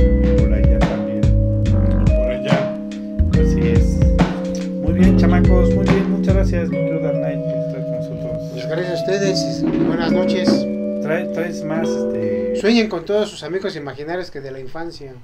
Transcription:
Already playing: upright bass B1, tine electric piano G#3 C#4 D#4, vibraphone B4
0.00 tine electric piano B4
0.24 snare
0.38 vibraphone C#5, kick, closed hi-hat
0.64 kick
0.81 snare, clap, closed hi-hat
1.23 upright bass G#1, kick, closed hi-hat
1.66 upright bass F#1, closed hi-hat
2.07 vibraphone D#5, kick, closed hi-hat
2.48 snare, clap, closed hi-hat
2.91 closed hi-hat
3.19 upright bass E2
3.31 upright bass D#2, tine electric piano F#3 C#4, kick, closed hi-hat
3.36 tine electric piano D#4 A#4, vibraphone A#4
3.62 snare
3.75 vibraphone C5, kick, closed hi-hat
4.02 kick
4.19 snare, clap, closed hi-hat
4.45 closed hi-hat
4.61 closed hi-hat
4.87 upright bass F#2
4.99 tine electric piano F#3 C4
5.03 upright bass G#1, tine electric piano E4 G#4, closed hi-hat
5.44 vibraphone B4, kick, closed hi-hat
5.71 upright bass B1, closed hi-hat
5.86 snare, clap, closed hi-hat
6.29 upright bass G#1, kick, closed hi-hat
6.68 tine electric piano E3 C#4
6.73 tine electric piano D#3 B4, vibraphone C#5
7.15 vibraphone D#5
8.83 vibraphone E5
9.23 tine electric piano E3 C#4 D#4 C#5
10.07 tine electric piano G#3 D4
10.11 tine electric piano F#4 B4, vibraphone C#5
10.53 vibraphone D5
11.77 tine electric piano A3 F4
11.82 tine electric piano G4 B4
12.22 vibraphone B4

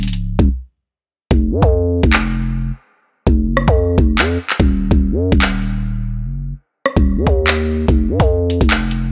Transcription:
0.03 closed hi-hat
0.08 808-style bass C#1, closed hi-hat
0.13 closed hi-hat
0.39 808-style bass D#1, kick
1.31 808-style bass F1, kick
1.51 808-style bass G#2
1.62 808-style bass F2, kick
2.03 808-style bass F1, kick
2.13 clap
3.27 808-style bass F1, kick
3.47 808-style bass F#1
3.57 cross-stick
3.68 808-style bass F2, kick
3.98 808-style bass F1, kick
4.19 808-style bass F2, clap
4.50 clap
4.60 808-style bass D#1, kick
4.91 808-style bass D#1, kick
5.12 808-style bass F#2
5.32 808-style bass D#1, kick
5.42 clap
6.24 808-style bass F#1
6.86 cross-stick
6.97 808-style bass D#1, kick
7.17 808-style bass F#2
7.27 808-style bass D#2, kick
7.47 clap
7.88 808-style bass F1, kick, closed hi-hat
8.09 808-style bass G#2
8.20 808-style bass F2, kick, closed hi-hat
8.50 closed hi-hat
8.61 808-style bass F1, kick, closed hi-hat
8.71 clap, closed hi-hat
8.91 closed hi-hat

